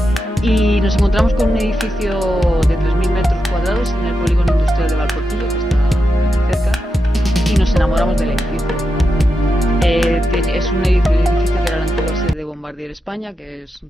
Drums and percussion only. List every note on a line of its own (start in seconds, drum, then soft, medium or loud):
0.16 finger snap loud
0.16 closed hi-hat medium
0.37 kick medium
0.37 closed hi-hat medium
0.57 closed hi-hat medium
0.99 kick loud
0.99 closed hi-hat medium
1.19 kick medium
1.39 closed hi-hat medium
1.60 closed hi-hat medium
1.81 finger snap loud
1.81 closed hi-hat medium
2.01 closed hi-hat medium
2.22 closed hi-hat medium
2.42 kick medium
2.63 kick loud
2.63 closed hi-hat medium
3.04 closed hi-hat medium
3.24 kick medium
3.24 closed hi-hat medium
3.45 finger snap loud
3.45 closed hi-hat medium
3.66 closed hi-hat medium
3.86 closed hi-hat medium
4.27 kick loud
4.27 closed hi-hat medium
4.48 kick medium
4.68 closed hi-hat medium
4.89 closed hi-hat medium
5.09 finger snap loud
5.09 closed hi-hat medium
5.30 closed hi-hat medium
5.50 closed hi-hat medium
5.71 kick medium
5.92 kick loud
5.92 closed hi-hat medium
6.33 closed hi-hat medium
6.53 kick medium
6.53 open hi-hat medium
6.74 finger snap loud
6.74 closed hi-hat medium
6.94 kick medium
6.94 closed hi-hat medium
7.15 snare medium
7.15 closed hi-hat medium
7.25 snare medium
7.36 snare medium
7.46 snare medium
7.56 kick loud
7.56 closed hi-hat medium
7.77 kick loud
7.97 closed hi-hat medium
8.18 closed hi-hat medium
8.38 finger snap loud
8.38 closed hi-hat medium
8.59 closed hi-hat medium
8.69 cross-stick medium
8.79 closed hi-hat medium
9.00 kick medium
9.20 kick loud
9.20 closed hi-hat medium
9.62 closed hi-hat medium
9.82 kick medium
9.82 closed hi-hat medium
10.03 finger snap loud
10.03 closed hi-hat medium
10.23 closed hi-hat medium
10.34 cross-stick loud
10.43 closed hi-hat medium
10.85 kick loud
10.85 closed hi-hat medium
11.05 kick loud
11.26 closed hi-hat medium
11.46 closed hi-hat medium
11.67 finger snap loud
11.67 closed hi-hat medium
11.88 closed hi-hat medium
11.98 cross-stick loud
12.08 closed hi-hat medium
12.29 kick medium